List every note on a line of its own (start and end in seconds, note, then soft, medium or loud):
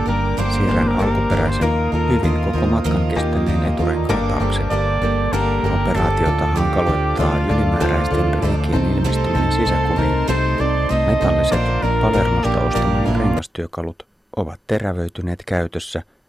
0.00 1.63 G2 medium
0.00 1.63 D3 medium
0.00 0.07 A#3 medium
0.00 4.05 A#3 medium
0.00 0.07 D4 medium
0.00 0.08 G4 medium
0.00 1.63 A4 medium
0.00 0.08 A#4 medium
0.00 1.58 D5 medium
0.00 1.57 G5 medium
0.00 1.59 D6 medium
0.06 0.32 G1 medium
0.06 0.37 G3 soft
0.06 0.35 A#3 medium
0.06 0.37 A#3 soft
0.06 0.38 D4 soft
0.06 0.35 D4 medium
0.06 0.35 G4 medium
0.06 0.37 A#4 medium
0.06 0.36 A#4 medium
0.06 0.40 A#4 medium
0.37 0.63 G1 medium
0.37 0.68 G2 medium
0.37 0.69 D3 medium
0.37 0.69 G3 medium
0.37 0.66 A#3 medium
0.37 0.69 A#3 medium
0.37 0.66 D4 medium
0.37 0.68 D4 loud
0.37 0.66 G4 medium
0.37 0.66 A#4 medium
0.37 0.66 A#4 loud
0.37 0.89 C5 loud
0.68 0.94 G1 medium
0.68 0.98 G3 soft
0.68 0.97 A#3 medium
0.68 0.99 A#3 soft
0.68 0.97 D4 medium
0.68 1.00 D4 medium
0.68 0.97 G4 medium
0.68 0.99 A#4 medium
0.68 0.97 C5 loud
0.88 1.00 A#4 medium
0.99 1.25 G1 medium
0.99 1.30 G3 medium
0.99 1.28 A#3 medium
0.99 1.31 A#3 medium
0.99 1.28 D4 medium
0.99 1.30 D4 medium
0.99 1.28 G4 medium
0.99 1.28 A#4 medium
0.99 1.50 A#4 medium
0.99 1.29 A#4 medium
1.30 1.56 G1 medium
1.30 1.61 G3 soft
1.30 1.59 A#3 medium
1.30 1.61 A#3 medium
1.30 1.59 D4 medium
1.30 1.62 D4 medium
1.30 1.59 G4 medium
1.30 1.61 A#4 medium
1.30 1.59 C5 medium
1.48 1.64 C5 medium
1.61 1.87 D#2 medium
1.61 2.51 A#2 medium
1.61 1.92 D#3 medium
1.61 1.93 F3 medium
1.61 1.90 A#3 medium
1.61 1.93 A#3 medium
1.61 1.90 D#4 medium
1.61 1.90 F4 medium
1.61 1.92 F4 medium
1.61 1.90 A#4 loud
1.61 1.93 A#4 loud
1.61 1.91 A#4 medium
1.61 4.07 D#5 medium
1.61 4.06 F5 medium
1.61 4.07 D#6 medium
1.92 2.18 D#2 medium
1.92 2.21 A#3 medium
1.92 2.23 A#3 soft
1.92 2.21 D#4 medium
1.92 2.21 F4 medium
1.92 2.24 F4 medium
1.92 2.21 A4 medium
1.92 2.23 A#4 medium
1.92 2.22 A#4 medium
2.23 2.49 D#2 medium
2.23 2.54 F3 medium
2.23 2.51 A#3 medium
2.23 2.55 A#3 medium
2.23 2.52 D#4 medium
2.23 2.52 F4 medium
2.23 2.82 F4 medium
2.23 2.54 F4 medium
2.23 2.52 A#4 medium
2.53 2.79 D#2 medium
2.53 2.82 A#3 medium
2.53 2.84 A#3 soft
2.53 2.83 D#4 medium
2.53 2.83 F4 medium
2.53 2.85 F4 soft
2.53 2.85 A#4 medium
2.53 2.83 C5 medium
2.84 3.11 D#2 medium
2.84 3.16 D#3 medium
2.84 3.16 F3 medium
2.84 3.13 A#3 medium
2.84 3.16 A#3 medium
2.84 3.14 D#4 medium
2.84 3.14 F4 medium
2.84 3.16 F4 medium
2.84 3.14 A#4 medium
2.84 3.14 A#4 loud
3.15 3.42 D#2 medium
3.15 3.44 A#3 loud
3.15 3.46 A#3 soft
3.15 3.45 D#4 loud
3.15 3.45 F4 loud
3.15 3.47 F4 medium
3.15 3.45 G4 loud
3.15 3.47 A#4 medium
3.46 3.73 D#2 medium
3.46 3.78 F3 medium
3.46 3.78 A#3 medium
3.46 3.64 F4 soft
3.46 3.78 F4 medium
3.46 3.76 A#4 medium
3.46 3.64 D5 medium
3.65 3.78 G4 medium
3.65 3.78 D#5 medium
3.77 4.04 D#2 medium
3.77 4.09 A#3 soft
3.77 4.10 F4 medium
3.77 3.95 A4 medium
3.77 4.09 A#4 medium
3.77 3.95 F5 medium
3.96 4.26 D5 medium
3.96 4.25 A#5 medium
4.08 4.35 G1 medium
4.08 4.40 G2 medium
4.08 4.98 G2 medium
4.08 4.40 D3 medium
4.08 4.98 D3 medium
4.08 4.40 G3 medium
4.08 6.23 A#3 medium
4.08 4.37 A#3 loud
4.08 4.41 A#3 medium
4.08 4.38 D4 loud
4.08 4.38 G4 loud
4.08 4.40 G4 medium
4.08 4.38 A4 loud
4.08 4.39 A4 medium
4.08 4.38 A#4 loud
4.08 6.23 G5 medium
4.08 6.23 A5 medium
4.08 8.69 D6 medium
4.40 4.65 G1 loud
4.40 4.69 G3 soft
4.40 4.68 A#3 medium
4.40 4.70 A#3 medium
4.40 4.68 D4 medium
4.40 4.68 G4 medium
4.40 4.71 G4 medium
4.40 4.71 A4 medium
4.40 4.68 A4 medium
4.40 4.69 C5 medium
4.70 4.96 G1 loud
4.70 5.02 G3 medium
4.70 4.99 A#3 medium
4.70 5.02 A#3 medium
4.70 4.99 D4 medium
4.70 4.99 G4 medium
4.70 5.02 G4 medium
4.70 4.99 A4 medium
4.70 5.00 A4 medium
4.70 5.00 A#4 medium
4.70 5.34 D5 loud
5.01 5.27 G1 medium
5.01 5.33 G3 soft
5.01 5.30 A#3 medium
5.01 5.33 A#3 medium
5.01 5.30 D4 medium
5.01 5.30 G4 medium
5.01 5.33 G4 medium
5.01 5.33 A4 medium
5.01 5.31 A4 medium
5.01 5.31 A#4 medium
5.32 5.58 G1 medium
5.32 5.64 G2 medium
5.32 5.64 D3 medium
5.32 5.64 G3 medium
5.32 5.61 A#3 medium
5.32 5.64 A#3 loud
5.32 5.61 D4 medium
5.32 5.61 G4 medium
5.32 5.64 G4 medium
5.32 5.61 A4 medium
5.32 5.63 A4 loud
5.32 5.97 A#4 loud
5.32 5.61 A#4 loud
5.63 5.89 G1 medium
5.63 5.93 G3 soft
5.63 5.92 A#3 medium
5.63 5.94 A#3 medium
5.63 5.92 D4 medium
5.63 5.92 G4 medium
5.63 5.95 G4 medium
5.63 5.95 A4 medium
5.63 5.92 A4 medium
5.63 5.92 A#4 medium
5.94 6.20 G1 medium
5.94 6.25 G3 medium
5.94 6.23 A#3 medium
5.94 6.26 A#3 medium
5.94 6.23 D4 medium
5.94 6.23 G4 medium
5.94 6.27 G4 medium
5.94 6.59 A4 loud
5.94 6.23 A4 medium
5.94 6.24 A4 medium
5.94 6.23 C5 medium
6.24 6.76 D2 loud
6.24 7.15 A2 medium
6.24 6.82 A3 medium
6.24 6.82 D4 medium
6.24 6.82 F4 medium
6.24 6.56 F4 medium
6.24 8.70 A4 medium
6.24 6.56 A4 medium
6.24 6.82 A4 medium
6.24 8.70 D5 medium
6.24 6.83 D5 medium
6.24 8.70 F5 medium
6.28 6.56 D4 soft
6.56 6.87 D3 medium
6.56 6.87 F3 medium
6.56 6.88 D4 medium
6.56 6.87 F4 medium
6.56 7.19 G4 loud
6.56 6.85 A4 medium
6.87 7.13 D2 medium
6.87 7.16 A3 medium
6.87 7.16 D4 medium
6.87 7.18 D4 medium
6.87 7.19 F4 soft
6.87 7.16 F4 medium
6.87 7.18 A4 medium
6.87 7.16 A4 medium
6.87 7.16 C5 medium
7.18 7.44 D2 medium
7.18 7.49 F3 medium
7.18 7.47 A3 medium
7.18 7.47 D4 medium
7.18 7.50 D4 medium
7.18 7.47 F4 medium
7.18 7.77 F4 medium
7.18 7.50 F4 medium
7.18 7.47 A4 medium
7.18 7.48 A4 medium
7.18 7.47 D5 medium
7.49 7.75 D2 medium
7.49 7.77 A3 medium
7.49 7.77 D4 medium
7.49 7.80 D4 soft
7.49 7.77 F4 medium
7.49 7.81 F4 medium
7.49 7.77 A4 medium
7.49 7.80 A4 medium
7.49 7.78 D5 medium
7.80 8.06 D2 medium
7.80 8.11 D3 medium
7.80 8.11 F3 loud
7.80 8.09 A3 medium
7.80 8.09 D4 medium
7.80 8.12 D4 loud
7.80 8.09 F4 medium
7.80 8.69 F4 medium
7.80 8.11 F4 loud
7.80 8.09 A4 medium
7.80 8.09 C5 loud
8.11 8.37 D2 medium
8.11 8.39 A3 medium
8.11 8.39 D4 medium
8.11 8.42 D4 medium
8.11 8.39 F4 medium
8.11 8.42 F4 medium
8.11 8.42 A4 medium
8.11 8.40 A4 medium
8.11 8.40 D5 medium
8.42 8.75 D2 loud
8.42 8.73 F3 medium
8.42 8.70 A3 medium
8.42 8.70 D4 medium
8.42 8.73 D4 medium
8.42 8.70 F4 medium
8.42 8.74 F4 medium
8.42 8.70 A4 medium
8.42 8.72 A4 medium
8.42 8.70 D5 medium
8.73 9.24 C2 medium
8.73 9.62 C3 medium
8.73 9.29 A3 medium
8.73 9.29 C4 medium
8.73 9.04 C4 medium
8.73 9.29 D#4 medium
8.73 11.49 D#4 medium
8.73 9.05 D#4 medium
8.73 9.04 A4 medium
8.73 9.29 A4 medium
8.73 9.29 C5 loud
8.73 11.49 C5 medium
8.73 11.49 A5 medium
8.73 11.49 C6 medium
9.04 9.35 C3 medium
9.04 9.35 A3 medium
9.04 9.36 C4 medium
9.04 9.35 D#4 medium
9.04 10.00 A4 loud
9.04 9.34 A4 medium
9.35 9.60 C2 loud
9.35 9.63 A3 medium
9.35 9.63 C4 medium
9.35 9.65 C4 medium
9.35 9.63 D#4 medium
9.35 9.66 D#4 medium
9.35 9.66 A4 medium
9.35 9.63 A4 medium
9.35 9.63 C5 medium
9.65 9.91 C2 loud
9.65 9.96 A3 medium
9.65 9.94 A3 medium
9.65 9.97 C4 medium
9.65 9.94 C4 medium
9.65 9.94 D#4 medium
9.65 9.97 D#4 medium
9.65 9.94 A4 medium
9.65 9.95 A4 medium
9.65 9.94 C5 medium
9.96 10.22 C2 medium
9.96 10.25 A3 medium
9.96 10.25 C4 medium
9.96 10.27 C4 soft
9.96 10.25 D#4 medium
9.96 10.28 D#4 medium
9.96 10.27 A4 medium
9.96 10.25 A4 medium
9.96 10.28 A#4 loud
9.96 10.25 C5 medium
10.28 10.53 C2 loud
10.28 10.58 C3 loud
10.28 10.59 A3 loud
10.28 10.56 A3 medium
10.28 10.56 C4 medium
10.28 10.59 C4 loud
10.28 10.56 D#4 medium
10.28 10.59 D#4 loud
10.28 10.56 A4 medium
10.28 10.57 A4 loud
10.28 10.56 C5 loud
10.28 10.62 C5 loud
10.58 10.84 C2 medium
10.58 10.87 A3 medium
10.58 10.87 C4 medium
10.58 10.89 C4 soft
10.58 10.87 D#4 medium
10.58 10.90 D#4 medium
10.58 10.89 A4 medium
10.58 10.87 A4 medium
10.58 10.87 C5 medium
10.58 10.92 D5 loud
10.89 11.15 C2 medium
10.89 11.20 A3 medium
10.89 11.17 A3 medium
10.89 11.18 C4 medium
10.89 11.21 C4 medium
10.89 11.18 D#4 medium
10.89 11.21 D#4 medium
10.89 11.18 A4 medium
10.89 11.19 A4 medium
10.89 11.18 C5 medium
10.89 11.54 D#5 loud
11.20 11.46 C2 loud
11.20 11.48 A3 medium
11.20 11.48 C4 medium
11.20 11.53 C4 soft
11.20 11.48 D#4 medium
11.20 11.52 D#4 medium
11.20 11.48 A4 medium
11.20 11.51 A4 medium
11.20 11.49 C5 medium
11.51 11.77 A#1 loud
11.51 11.82 A#2 medium
11.51 11.82 D3 medium
11.51 11.83 F3 medium
11.51 11.79 A#3 medium
11.51 13.39 A#3 medium
11.51 11.83 A#3 medium
11.51 11.79 D4 medium
11.51 11.82 D4 medium
11.51 11.79 F4 medium
11.51 11.79 A#4 medium
11.51 11.81 A#4 medium
11.51 11.84 C5 loud
11.51 11.79 D5 loud
11.51 13.39 D5 medium
11.51 13.39 F5 medium
11.51 13.39 D6 medium
11.82 12.08 A#1 loud
11.82 12.12 F3 medium
11.82 12.10 A#3 medium
11.82 12.13 A#3 medium
11.82 12.10 D4 medium
11.82 12.14 D4 medium
11.82 12.10 F4 medium
11.82 12.13 A#4 medium
11.82 12.10 A#4 medium
11.82 12.46 A#4 loud
11.82 12.10 D5 medium
12.13 12.39 A#1 loud
12.13 12.44 F3 medium
12.13 12.41 A#3 medium
12.13 12.44 A#3 medium
12.13 12.41 D4 medium
12.13 12.44 D4 medium
12.13 12.41 F4 medium
12.13 12.41 A#4 medium
12.13 12.43 A#4 medium
12.13 12.41 D5 medium
12.44 12.70 A#1 medium
12.44 12.75 F3 soft
12.44 12.72 A#3 medium
12.44 12.75 A#3 soft
12.44 12.72 D4 medium
12.44 12.75 D4 medium
12.44 12.72 F4 medium
12.44 13.06 G4 loud
12.44 12.75 A#4 medium
12.44 12.72 A#4 medium
12.44 12.72 D5 medium
12.74 13.01 A#1 loud
12.74 13.06 A#2 medium
12.74 13.06 D3 medium
12.74 13.06 F3 medium
12.74 13.03 A#3 medium
12.74 13.06 A#3 medium
12.74 13.03 D4 medium
12.74 13.06 D4 medium
12.74 13.03 F4 medium
12.74 13.03 A#4 medium
12.74 13.04 A#4 loud
12.74 13.03 D5 loud
13.05 13.32 A#1 medium
13.05 13.35 F3 soft
13.05 13.33 A#3 medium
13.05 13.37 A#3 medium
13.05 13.34 D4 medium
13.05 13.37 D4 medium
13.05 13.34 F4 medium
13.05 13.39 F4 medium
13.05 13.34 A#4 medium
13.05 13.37 A#4 medium
13.05 13.34 D5 medium
13.36 13.39 A#3 medium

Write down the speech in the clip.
Siirrän alkuperäisen, hyvin koko matkan kestäneen eturenkaan taakse. Operaatiota hankaloittaa ylimääräisten reikien ilmestyminen sisäkumiin. Metalliset Palermosta ostamani rengastyökalut ovat terävöityneet käytössä